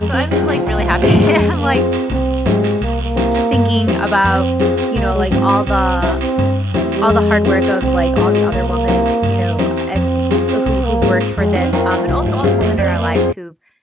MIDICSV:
0, 0, Header, 1, 5, 480
1, 0, Start_track
1, 0, Key_signature, -4, "minor"
1, 0, Tempo, 356718
1, 1866, Time_signature, 4, 2, 24, 8
1, 17942, End_track
2, 0, Start_track
2, 0, Title_t, "Upright piano"
2, 0, Program_c, 0, 0
2, 428, Note_on_c, 0, 60, 73
2, 433, Note_on_c, 0, 65, 63
2, 435, Note_on_c, 0, 68, 79
2, 762, Note_off_c, 0, 60, 0
2, 764, Note_off_c, 0, 65, 0
2, 765, Note_off_c, 0, 68, 0
2, 1381, Note_on_c, 0, 65, 75
2, 1384, Note_on_c, 0, 60, 84
2, 1390, Note_on_c, 0, 68, 85
2, 1720, Note_off_c, 0, 65, 0
2, 1721, Note_off_c, 0, 60, 0
2, 1725, Note_off_c, 0, 68, 0
2, 2344, Note_on_c, 0, 60, 72
2, 2348, Note_on_c, 0, 65, 64
2, 2357, Note_on_c, 0, 68, 77
2, 2683, Note_off_c, 0, 60, 0
2, 2685, Note_off_c, 0, 65, 0
2, 2690, Note_off_c, 0, 68, 0
2, 3305, Note_on_c, 0, 60, 70
2, 3314, Note_on_c, 0, 65, 58
2, 3316, Note_on_c, 0, 67, 78
2, 3645, Note_off_c, 0, 60, 0
2, 3649, Note_off_c, 0, 65, 0
2, 3650, Note_off_c, 0, 67, 0
2, 4248, Note_on_c, 0, 60, 72
2, 4251, Note_on_c, 0, 64, 62
2, 4256, Note_on_c, 0, 67, 84
2, 4597, Note_off_c, 0, 60, 0
2, 4598, Note_off_c, 0, 64, 0
2, 4601, Note_off_c, 0, 67, 0
2, 5206, Note_on_c, 0, 60, 76
2, 5213, Note_on_c, 0, 64, 71
2, 5223, Note_on_c, 0, 67, 91
2, 5556, Note_off_c, 0, 60, 0
2, 5560, Note_off_c, 0, 64, 0
2, 5565, Note_off_c, 0, 67, 0
2, 6189, Note_on_c, 0, 60, 77
2, 6189, Note_on_c, 0, 65, 65
2, 6199, Note_on_c, 0, 68, 79
2, 6528, Note_off_c, 0, 60, 0
2, 6528, Note_off_c, 0, 65, 0
2, 6533, Note_off_c, 0, 68, 0
2, 7136, Note_on_c, 0, 60, 67
2, 7138, Note_on_c, 0, 65, 64
2, 7149, Note_on_c, 0, 67, 76
2, 7482, Note_off_c, 0, 60, 0
2, 7483, Note_off_c, 0, 65, 0
2, 7488, Note_off_c, 0, 67, 0
2, 8113, Note_on_c, 0, 60, 73
2, 8119, Note_on_c, 0, 64, 66
2, 8122, Note_on_c, 0, 67, 77
2, 8450, Note_off_c, 0, 60, 0
2, 8453, Note_off_c, 0, 64, 0
2, 8454, Note_off_c, 0, 67, 0
2, 9077, Note_on_c, 0, 60, 81
2, 9080, Note_on_c, 0, 64, 77
2, 9083, Note_on_c, 0, 67, 90
2, 9411, Note_off_c, 0, 60, 0
2, 9413, Note_off_c, 0, 64, 0
2, 9414, Note_off_c, 0, 67, 0
2, 10020, Note_on_c, 0, 60, 67
2, 10027, Note_on_c, 0, 65, 65
2, 10039, Note_on_c, 0, 68, 79
2, 10362, Note_off_c, 0, 60, 0
2, 10366, Note_off_c, 0, 65, 0
2, 10372, Note_off_c, 0, 68, 0
2, 10976, Note_on_c, 0, 60, 68
2, 10980, Note_on_c, 0, 65, 67
2, 10986, Note_on_c, 0, 68, 77
2, 11320, Note_off_c, 0, 60, 0
2, 11321, Note_off_c, 0, 65, 0
2, 11324, Note_off_c, 0, 68, 0
2, 11937, Note_on_c, 0, 60, 73
2, 11942, Note_on_c, 0, 64, 62
2, 11950, Note_on_c, 0, 67, 85
2, 12279, Note_off_c, 0, 60, 0
2, 12281, Note_off_c, 0, 64, 0
2, 12285, Note_off_c, 0, 67, 0
2, 12898, Note_on_c, 0, 60, 83
2, 12905, Note_on_c, 0, 64, 72
2, 12906, Note_on_c, 0, 67, 88
2, 13238, Note_off_c, 0, 60, 0
2, 13242, Note_off_c, 0, 64, 0
2, 13243, Note_off_c, 0, 67, 0
2, 13857, Note_on_c, 0, 60, 69
2, 13867, Note_on_c, 0, 65, 67
2, 13871, Note_on_c, 0, 68, 83
2, 14197, Note_off_c, 0, 60, 0
2, 14202, Note_off_c, 0, 65, 0
2, 14204, Note_off_c, 0, 68, 0
2, 14817, Note_on_c, 0, 60, 72
2, 14825, Note_on_c, 0, 65, 64
2, 14828, Note_on_c, 0, 68, 74
2, 15156, Note_off_c, 0, 60, 0
2, 15160, Note_off_c, 0, 65, 0
2, 15162, Note_off_c, 0, 68, 0
2, 15783, Note_on_c, 0, 65, 67
2, 15784, Note_on_c, 0, 60, 70
2, 15794, Note_on_c, 0, 70, 80
2, 16118, Note_off_c, 0, 65, 0
2, 16119, Note_off_c, 0, 60, 0
2, 16124, Note_off_c, 0, 70, 0
2, 16725, Note_on_c, 0, 60, 82
2, 16729, Note_on_c, 0, 65, 79
2, 16738, Note_on_c, 0, 68, 92
2, 17069, Note_off_c, 0, 60, 0
2, 17070, Note_off_c, 0, 65, 0
2, 17075, Note_off_c, 0, 68, 0
2, 17688, Note_on_c, 0, 60, 77
2, 17692, Note_on_c, 0, 65, 68
2, 17694, Note_on_c, 0, 68, 82
2, 17942, Note_off_c, 0, 60, 0
2, 17942, Note_off_c, 0, 65, 0
2, 17942, Note_off_c, 0, 68, 0
2, 17942, End_track
3, 0, Start_track
3, 0, Title_t, "French horn"
3, 0, Program_c, 1, 60
3, 180, Note_on_c, 1, 60, 85
3, 288, Note_off_c, 1, 60, 0
3, 430, Note_on_c, 1, 53, 71
3, 1576, Note_off_c, 1, 53, 0
3, 1638, Note_on_c, 1, 56, 86
3, 2024, Note_off_c, 1, 56, 0
3, 2046, Note_on_c, 1, 60, 59
3, 2137, Note_on_c, 1, 58, 80
3, 2157, Note_off_c, 1, 60, 0
3, 2362, Note_on_c, 1, 60, 78
3, 2382, Note_off_c, 1, 58, 0
3, 2837, Note_off_c, 1, 60, 0
3, 2856, Note_on_c, 1, 60, 91
3, 3327, Note_on_c, 1, 56, 79
3, 3347, Note_off_c, 1, 60, 0
3, 3800, Note_off_c, 1, 56, 0
3, 3811, Note_on_c, 1, 58, 78
3, 4026, Note_off_c, 1, 58, 0
3, 4062, Note_on_c, 1, 58, 96
3, 5435, Note_off_c, 1, 58, 0
3, 5726, Note_on_c, 1, 60, 88
3, 6391, Note_off_c, 1, 60, 0
3, 6429, Note_on_c, 1, 60, 87
3, 6680, Note_on_c, 1, 58, 90
3, 6700, Note_off_c, 1, 60, 0
3, 6918, Note_off_c, 1, 58, 0
3, 6925, Note_on_c, 1, 56, 86
3, 7031, Note_off_c, 1, 56, 0
3, 7154, Note_on_c, 1, 60, 97
3, 7601, Note_off_c, 1, 60, 0
3, 7632, Note_on_c, 1, 60, 87
3, 8080, Note_off_c, 1, 60, 0
3, 8107, Note_on_c, 1, 64, 95
3, 8216, Note_off_c, 1, 64, 0
3, 8345, Note_on_c, 1, 60, 96
3, 8904, Note_off_c, 1, 60, 0
3, 9329, Note_on_c, 1, 56, 93
3, 10043, Note_on_c, 1, 60, 89
3, 10063, Note_off_c, 1, 56, 0
3, 10514, Note_off_c, 1, 60, 0
3, 10522, Note_on_c, 1, 60, 97
3, 11001, Note_on_c, 1, 56, 85
3, 11021, Note_off_c, 1, 60, 0
3, 11447, Note_off_c, 1, 56, 0
3, 11455, Note_on_c, 1, 58, 83
3, 11685, Note_off_c, 1, 58, 0
3, 11697, Note_on_c, 1, 58, 98
3, 13087, Note_off_c, 1, 58, 0
3, 13372, Note_on_c, 1, 60, 84
3, 14047, Note_off_c, 1, 60, 0
3, 14115, Note_on_c, 1, 60, 92
3, 14591, Note_on_c, 1, 58, 88
3, 14611, Note_off_c, 1, 60, 0
3, 15067, Note_off_c, 1, 58, 0
3, 15304, Note_on_c, 1, 56, 82
3, 15561, Note_on_c, 1, 60, 82
3, 15581, Note_off_c, 1, 56, 0
3, 15773, Note_off_c, 1, 60, 0
3, 15781, Note_on_c, 1, 53, 69
3, 16926, Note_off_c, 1, 53, 0
3, 17244, Note_on_c, 1, 60, 74
3, 17456, Note_off_c, 1, 60, 0
3, 17475, Note_on_c, 1, 58, 75
3, 17732, Note_on_c, 1, 60, 80
3, 17752, Note_off_c, 1, 58, 0
3, 17932, Note_off_c, 1, 60, 0
3, 17942, End_track
4, 0, Start_track
4, 0, Title_t, "Fingered electric bass"
4, 0, Program_c, 2, 33
4, 0, Note_on_c, 2, 41, 104
4, 709, Note_off_c, 2, 41, 0
4, 905, Note_on_c, 2, 36, 89
4, 1394, Note_on_c, 2, 44, 82
4, 1414, Note_off_c, 2, 36, 0
4, 1776, Note_off_c, 2, 44, 0
4, 1871, Note_on_c, 2, 41, 100
4, 2640, Note_off_c, 2, 41, 0
4, 2823, Note_on_c, 2, 36, 86
4, 3301, Note_on_c, 2, 44, 87
4, 3321, Note_off_c, 2, 36, 0
4, 3690, Note_off_c, 2, 44, 0
4, 3785, Note_on_c, 2, 36, 100
4, 4557, Note_off_c, 2, 36, 0
4, 4745, Note_on_c, 2, 43, 86
4, 5233, Note_off_c, 2, 43, 0
4, 5233, Note_on_c, 2, 40, 85
4, 5618, Note_off_c, 2, 40, 0
4, 5708, Note_on_c, 2, 41, 97
4, 6479, Note_off_c, 2, 41, 0
4, 6668, Note_on_c, 2, 36, 91
4, 7153, Note_on_c, 2, 44, 90
4, 7174, Note_off_c, 2, 36, 0
4, 7538, Note_off_c, 2, 44, 0
4, 7628, Note_on_c, 2, 36, 97
4, 8398, Note_off_c, 2, 36, 0
4, 8584, Note_on_c, 2, 43, 84
4, 9074, Note_off_c, 2, 43, 0
4, 9074, Note_on_c, 2, 40, 82
4, 9458, Note_off_c, 2, 40, 0
4, 9551, Note_on_c, 2, 41, 108
4, 10319, Note_off_c, 2, 41, 0
4, 10521, Note_on_c, 2, 36, 88
4, 10989, Note_on_c, 2, 44, 89
4, 11009, Note_off_c, 2, 36, 0
4, 11373, Note_off_c, 2, 44, 0
4, 11465, Note_on_c, 2, 36, 104
4, 12234, Note_off_c, 2, 36, 0
4, 12412, Note_on_c, 2, 43, 91
4, 12892, Note_off_c, 2, 43, 0
4, 12892, Note_on_c, 2, 40, 90
4, 13282, Note_off_c, 2, 40, 0
4, 13387, Note_on_c, 2, 41, 109
4, 14153, Note_off_c, 2, 41, 0
4, 14341, Note_on_c, 2, 36, 91
4, 14821, Note_on_c, 2, 44, 89
4, 14841, Note_off_c, 2, 36, 0
4, 15205, Note_off_c, 2, 44, 0
4, 15301, Note_on_c, 2, 41, 100
4, 16068, Note_off_c, 2, 41, 0
4, 16250, Note_on_c, 2, 36, 91
4, 16478, Note_off_c, 2, 36, 0
4, 16486, Note_on_c, 2, 44, 87
4, 16709, Note_off_c, 2, 44, 0
4, 16726, Note_on_c, 2, 43, 76
4, 16948, Note_off_c, 2, 43, 0
4, 16968, Note_on_c, 2, 41, 82
4, 17189, Note_off_c, 2, 41, 0
4, 17198, Note_on_c, 2, 41, 91
4, 17942, Note_off_c, 2, 41, 0
4, 17942, End_track
5, 0, Start_track
5, 0, Title_t, "Drums"
5, 421, Note_on_c, 9, 65, 85
5, 421, Note_on_c, 9, 73, 61
5, 422, Note_on_c, 9, 63, 76
5, 555, Note_off_c, 9, 73, 0
5, 556, Note_off_c, 9, 63, 0
5, 556, Note_off_c, 9, 65, 0
5, 583, Note_on_c, 9, 63, 78
5, 653, Note_on_c, 9, 65, 74
5, 674, Note_on_c, 9, 73, 65
5, 717, Note_off_c, 9, 63, 0
5, 737, Note_on_c, 9, 64, 71
5, 787, Note_off_c, 9, 65, 0
5, 808, Note_off_c, 9, 73, 0
5, 872, Note_off_c, 9, 64, 0
5, 897, Note_on_c, 9, 65, 84
5, 919, Note_on_c, 9, 74, 64
5, 1032, Note_off_c, 9, 65, 0
5, 1054, Note_off_c, 9, 74, 0
5, 1058, Note_on_c, 9, 64, 73
5, 1136, Note_on_c, 9, 66, 72
5, 1192, Note_off_c, 9, 64, 0
5, 1221, Note_on_c, 9, 64, 74
5, 1270, Note_off_c, 9, 66, 0
5, 1356, Note_off_c, 9, 64, 0
5, 1373, Note_on_c, 9, 66, 96
5, 1396, Note_on_c, 9, 73, 69
5, 1507, Note_off_c, 9, 66, 0
5, 1530, Note_off_c, 9, 73, 0
5, 1547, Note_on_c, 9, 64, 84
5, 1618, Note_on_c, 9, 66, 77
5, 1634, Note_on_c, 9, 73, 66
5, 1682, Note_off_c, 9, 64, 0
5, 1709, Note_on_c, 9, 64, 80
5, 1753, Note_off_c, 9, 66, 0
5, 1768, Note_off_c, 9, 73, 0
5, 1843, Note_off_c, 9, 64, 0
5, 1861, Note_on_c, 9, 65, 67
5, 1865, Note_on_c, 9, 63, 33
5, 1873, Note_on_c, 9, 74, 69
5, 1996, Note_off_c, 9, 65, 0
5, 1999, Note_off_c, 9, 63, 0
5, 2007, Note_off_c, 9, 74, 0
5, 2344, Note_on_c, 9, 73, 65
5, 2349, Note_on_c, 9, 63, 74
5, 2349, Note_on_c, 9, 65, 63
5, 2478, Note_off_c, 9, 73, 0
5, 2483, Note_off_c, 9, 65, 0
5, 2484, Note_off_c, 9, 63, 0
5, 2584, Note_on_c, 9, 73, 64
5, 2597, Note_on_c, 9, 65, 67
5, 2719, Note_off_c, 9, 73, 0
5, 2731, Note_off_c, 9, 65, 0
5, 2822, Note_on_c, 9, 65, 64
5, 2822, Note_on_c, 9, 74, 67
5, 2843, Note_on_c, 9, 63, 28
5, 2843, Note_on_c, 9, 64, 75
5, 2957, Note_off_c, 9, 65, 0
5, 2957, Note_off_c, 9, 74, 0
5, 2977, Note_off_c, 9, 63, 0
5, 2977, Note_off_c, 9, 64, 0
5, 3306, Note_on_c, 9, 73, 73
5, 3309, Note_on_c, 9, 65, 61
5, 3309, Note_on_c, 9, 66, 68
5, 3315, Note_on_c, 9, 63, 84
5, 3441, Note_off_c, 9, 73, 0
5, 3443, Note_off_c, 9, 65, 0
5, 3443, Note_off_c, 9, 66, 0
5, 3450, Note_off_c, 9, 63, 0
5, 3547, Note_on_c, 9, 73, 69
5, 3556, Note_on_c, 9, 65, 67
5, 3682, Note_off_c, 9, 73, 0
5, 3690, Note_off_c, 9, 65, 0
5, 3792, Note_on_c, 9, 65, 67
5, 3793, Note_on_c, 9, 63, 30
5, 3793, Note_on_c, 9, 74, 69
5, 3926, Note_off_c, 9, 65, 0
5, 3927, Note_off_c, 9, 63, 0
5, 3928, Note_off_c, 9, 74, 0
5, 4267, Note_on_c, 9, 73, 62
5, 4268, Note_on_c, 9, 65, 66
5, 4273, Note_on_c, 9, 63, 74
5, 4401, Note_off_c, 9, 73, 0
5, 4403, Note_off_c, 9, 65, 0
5, 4408, Note_off_c, 9, 63, 0
5, 4503, Note_on_c, 9, 73, 71
5, 4510, Note_on_c, 9, 65, 63
5, 4638, Note_off_c, 9, 73, 0
5, 4645, Note_off_c, 9, 65, 0
5, 4742, Note_on_c, 9, 65, 64
5, 4749, Note_on_c, 9, 74, 67
5, 4753, Note_on_c, 9, 63, 30
5, 4753, Note_on_c, 9, 64, 69
5, 4876, Note_off_c, 9, 65, 0
5, 4883, Note_off_c, 9, 74, 0
5, 4888, Note_off_c, 9, 63, 0
5, 4888, Note_off_c, 9, 64, 0
5, 5222, Note_on_c, 9, 63, 77
5, 5226, Note_on_c, 9, 65, 67
5, 5229, Note_on_c, 9, 73, 70
5, 5357, Note_off_c, 9, 63, 0
5, 5360, Note_off_c, 9, 65, 0
5, 5364, Note_off_c, 9, 73, 0
5, 5470, Note_on_c, 9, 73, 67
5, 5476, Note_on_c, 9, 65, 62
5, 5605, Note_off_c, 9, 73, 0
5, 5610, Note_off_c, 9, 65, 0
5, 5696, Note_on_c, 9, 63, 34
5, 5707, Note_on_c, 9, 74, 73
5, 5721, Note_on_c, 9, 65, 67
5, 5831, Note_off_c, 9, 63, 0
5, 5841, Note_off_c, 9, 74, 0
5, 5856, Note_off_c, 9, 65, 0
5, 6185, Note_on_c, 9, 63, 77
5, 6185, Note_on_c, 9, 73, 62
5, 6204, Note_on_c, 9, 65, 65
5, 6319, Note_off_c, 9, 63, 0
5, 6320, Note_off_c, 9, 73, 0
5, 6339, Note_off_c, 9, 65, 0
5, 6425, Note_on_c, 9, 73, 69
5, 6431, Note_on_c, 9, 65, 68
5, 6560, Note_off_c, 9, 73, 0
5, 6566, Note_off_c, 9, 65, 0
5, 6657, Note_on_c, 9, 74, 68
5, 6673, Note_on_c, 9, 63, 29
5, 6673, Note_on_c, 9, 64, 73
5, 6683, Note_on_c, 9, 65, 65
5, 6792, Note_off_c, 9, 74, 0
5, 6807, Note_off_c, 9, 63, 0
5, 6807, Note_off_c, 9, 64, 0
5, 6818, Note_off_c, 9, 65, 0
5, 7145, Note_on_c, 9, 73, 70
5, 7153, Note_on_c, 9, 63, 84
5, 7155, Note_on_c, 9, 65, 68
5, 7279, Note_off_c, 9, 73, 0
5, 7288, Note_off_c, 9, 63, 0
5, 7290, Note_off_c, 9, 65, 0
5, 7385, Note_on_c, 9, 73, 63
5, 7390, Note_on_c, 9, 65, 64
5, 7520, Note_off_c, 9, 73, 0
5, 7524, Note_off_c, 9, 65, 0
5, 7624, Note_on_c, 9, 74, 73
5, 7631, Note_on_c, 9, 65, 63
5, 7635, Note_on_c, 9, 63, 33
5, 7758, Note_off_c, 9, 74, 0
5, 7765, Note_off_c, 9, 65, 0
5, 7770, Note_off_c, 9, 63, 0
5, 8105, Note_on_c, 9, 65, 69
5, 8108, Note_on_c, 9, 63, 72
5, 8116, Note_on_c, 9, 73, 63
5, 8239, Note_off_c, 9, 65, 0
5, 8243, Note_off_c, 9, 63, 0
5, 8250, Note_off_c, 9, 73, 0
5, 8355, Note_on_c, 9, 65, 64
5, 8360, Note_on_c, 9, 73, 71
5, 8490, Note_off_c, 9, 65, 0
5, 8494, Note_off_c, 9, 73, 0
5, 8592, Note_on_c, 9, 63, 28
5, 8592, Note_on_c, 9, 64, 73
5, 8596, Note_on_c, 9, 65, 66
5, 8598, Note_on_c, 9, 74, 66
5, 8727, Note_off_c, 9, 63, 0
5, 8727, Note_off_c, 9, 64, 0
5, 8730, Note_off_c, 9, 65, 0
5, 8733, Note_off_c, 9, 74, 0
5, 9073, Note_on_c, 9, 65, 67
5, 9073, Note_on_c, 9, 66, 66
5, 9075, Note_on_c, 9, 63, 78
5, 9075, Note_on_c, 9, 64, 67
5, 9082, Note_on_c, 9, 73, 74
5, 9207, Note_off_c, 9, 65, 0
5, 9207, Note_off_c, 9, 66, 0
5, 9209, Note_off_c, 9, 63, 0
5, 9209, Note_off_c, 9, 64, 0
5, 9216, Note_off_c, 9, 73, 0
5, 9312, Note_on_c, 9, 65, 65
5, 9322, Note_on_c, 9, 73, 68
5, 9447, Note_off_c, 9, 65, 0
5, 9456, Note_off_c, 9, 73, 0
5, 9547, Note_on_c, 9, 65, 64
5, 9561, Note_on_c, 9, 63, 33
5, 9561, Note_on_c, 9, 74, 66
5, 9681, Note_off_c, 9, 65, 0
5, 9696, Note_off_c, 9, 63, 0
5, 9696, Note_off_c, 9, 74, 0
5, 10022, Note_on_c, 9, 65, 68
5, 10036, Note_on_c, 9, 63, 76
5, 10037, Note_on_c, 9, 73, 65
5, 10157, Note_off_c, 9, 65, 0
5, 10171, Note_off_c, 9, 63, 0
5, 10171, Note_off_c, 9, 73, 0
5, 10253, Note_on_c, 9, 65, 65
5, 10273, Note_on_c, 9, 73, 62
5, 10388, Note_off_c, 9, 65, 0
5, 10408, Note_off_c, 9, 73, 0
5, 10506, Note_on_c, 9, 65, 63
5, 10506, Note_on_c, 9, 74, 67
5, 10529, Note_on_c, 9, 63, 32
5, 10529, Note_on_c, 9, 64, 76
5, 10640, Note_off_c, 9, 74, 0
5, 10641, Note_off_c, 9, 65, 0
5, 10663, Note_off_c, 9, 63, 0
5, 10663, Note_off_c, 9, 64, 0
5, 10984, Note_on_c, 9, 65, 68
5, 10984, Note_on_c, 9, 66, 70
5, 10994, Note_on_c, 9, 73, 70
5, 10995, Note_on_c, 9, 63, 82
5, 11119, Note_off_c, 9, 65, 0
5, 11119, Note_off_c, 9, 66, 0
5, 11129, Note_off_c, 9, 73, 0
5, 11130, Note_off_c, 9, 63, 0
5, 11234, Note_on_c, 9, 65, 69
5, 11234, Note_on_c, 9, 73, 64
5, 11368, Note_off_c, 9, 65, 0
5, 11368, Note_off_c, 9, 73, 0
5, 11467, Note_on_c, 9, 65, 64
5, 11472, Note_on_c, 9, 74, 71
5, 11485, Note_on_c, 9, 63, 32
5, 11485, Note_on_c, 9, 64, 65
5, 11602, Note_off_c, 9, 65, 0
5, 11606, Note_off_c, 9, 74, 0
5, 11619, Note_off_c, 9, 63, 0
5, 11619, Note_off_c, 9, 64, 0
5, 11950, Note_on_c, 9, 65, 67
5, 11950, Note_on_c, 9, 73, 59
5, 11964, Note_on_c, 9, 63, 76
5, 12084, Note_off_c, 9, 65, 0
5, 12084, Note_off_c, 9, 73, 0
5, 12098, Note_off_c, 9, 63, 0
5, 12188, Note_on_c, 9, 65, 63
5, 12197, Note_on_c, 9, 73, 68
5, 12322, Note_off_c, 9, 65, 0
5, 12331, Note_off_c, 9, 73, 0
5, 12425, Note_on_c, 9, 65, 64
5, 12427, Note_on_c, 9, 74, 71
5, 12439, Note_on_c, 9, 63, 32
5, 12439, Note_on_c, 9, 64, 70
5, 12559, Note_off_c, 9, 65, 0
5, 12562, Note_off_c, 9, 74, 0
5, 12574, Note_off_c, 9, 63, 0
5, 12574, Note_off_c, 9, 64, 0
5, 12901, Note_on_c, 9, 73, 70
5, 12907, Note_on_c, 9, 65, 68
5, 12910, Note_on_c, 9, 63, 79
5, 13035, Note_off_c, 9, 73, 0
5, 13042, Note_off_c, 9, 65, 0
5, 13045, Note_off_c, 9, 63, 0
5, 13142, Note_on_c, 9, 73, 64
5, 13154, Note_on_c, 9, 65, 67
5, 13276, Note_off_c, 9, 73, 0
5, 13288, Note_off_c, 9, 65, 0
5, 13380, Note_on_c, 9, 74, 70
5, 13390, Note_on_c, 9, 63, 34
5, 13400, Note_on_c, 9, 65, 63
5, 13515, Note_off_c, 9, 74, 0
5, 13525, Note_off_c, 9, 63, 0
5, 13534, Note_off_c, 9, 65, 0
5, 13869, Note_on_c, 9, 73, 63
5, 13870, Note_on_c, 9, 65, 66
5, 13874, Note_on_c, 9, 63, 74
5, 14004, Note_off_c, 9, 65, 0
5, 14004, Note_off_c, 9, 73, 0
5, 14009, Note_off_c, 9, 63, 0
5, 14102, Note_on_c, 9, 73, 66
5, 14112, Note_on_c, 9, 65, 68
5, 14237, Note_off_c, 9, 73, 0
5, 14247, Note_off_c, 9, 65, 0
5, 14347, Note_on_c, 9, 63, 32
5, 14347, Note_on_c, 9, 64, 73
5, 14349, Note_on_c, 9, 65, 64
5, 14349, Note_on_c, 9, 74, 70
5, 14481, Note_off_c, 9, 63, 0
5, 14481, Note_off_c, 9, 64, 0
5, 14484, Note_off_c, 9, 65, 0
5, 14484, Note_off_c, 9, 74, 0
5, 14825, Note_on_c, 9, 63, 79
5, 14833, Note_on_c, 9, 65, 65
5, 14833, Note_on_c, 9, 73, 68
5, 14959, Note_off_c, 9, 63, 0
5, 14967, Note_off_c, 9, 73, 0
5, 14968, Note_off_c, 9, 65, 0
5, 15077, Note_on_c, 9, 73, 64
5, 15081, Note_on_c, 9, 65, 69
5, 15211, Note_off_c, 9, 73, 0
5, 15216, Note_off_c, 9, 65, 0
5, 15309, Note_on_c, 9, 74, 71
5, 15313, Note_on_c, 9, 63, 32
5, 15319, Note_on_c, 9, 65, 71
5, 15443, Note_off_c, 9, 74, 0
5, 15448, Note_off_c, 9, 63, 0
5, 15453, Note_off_c, 9, 65, 0
5, 15547, Note_on_c, 9, 65, 89
5, 15682, Note_off_c, 9, 65, 0
5, 15782, Note_on_c, 9, 73, 62
5, 15783, Note_on_c, 9, 63, 77
5, 15787, Note_on_c, 9, 65, 99
5, 15917, Note_off_c, 9, 63, 0
5, 15917, Note_off_c, 9, 73, 0
5, 15922, Note_off_c, 9, 65, 0
5, 16023, Note_on_c, 9, 73, 68
5, 16029, Note_on_c, 9, 65, 90
5, 16158, Note_off_c, 9, 73, 0
5, 16164, Note_off_c, 9, 65, 0
5, 16264, Note_on_c, 9, 66, 71
5, 16264, Note_on_c, 9, 74, 66
5, 16273, Note_on_c, 9, 63, 32
5, 16273, Note_on_c, 9, 64, 76
5, 16398, Note_off_c, 9, 74, 0
5, 16399, Note_off_c, 9, 66, 0
5, 16408, Note_off_c, 9, 63, 0
5, 16408, Note_off_c, 9, 64, 0
5, 16498, Note_on_c, 9, 66, 79
5, 16632, Note_off_c, 9, 66, 0
5, 16733, Note_on_c, 9, 66, 84
5, 16741, Note_on_c, 9, 63, 80
5, 16741, Note_on_c, 9, 64, 69
5, 16741, Note_on_c, 9, 73, 70
5, 16868, Note_off_c, 9, 66, 0
5, 16875, Note_off_c, 9, 63, 0
5, 16875, Note_off_c, 9, 64, 0
5, 16876, Note_off_c, 9, 73, 0
5, 16966, Note_on_c, 9, 66, 72
5, 16989, Note_on_c, 9, 73, 69
5, 17100, Note_off_c, 9, 66, 0
5, 17123, Note_off_c, 9, 73, 0
5, 17205, Note_on_c, 9, 56, 100
5, 17221, Note_on_c, 9, 63, 34
5, 17223, Note_on_c, 9, 74, 68
5, 17340, Note_off_c, 9, 56, 0
5, 17355, Note_off_c, 9, 63, 0
5, 17357, Note_off_c, 9, 74, 0
5, 17694, Note_on_c, 9, 56, 64
5, 17695, Note_on_c, 9, 73, 66
5, 17698, Note_on_c, 9, 63, 79
5, 17829, Note_off_c, 9, 56, 0
5, 17830, Note_off_c, 9, 73, 0
5, 17833, Note_off_c, 9, 63, 0
5, 17942, End_track
0, 0, End_of_file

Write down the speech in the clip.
So I'm just like really happy. I'm like just thinking about, you know, like all the all the hard work of like all the other women, you know, and who who've worked for this. Um and also all the women in our lives who,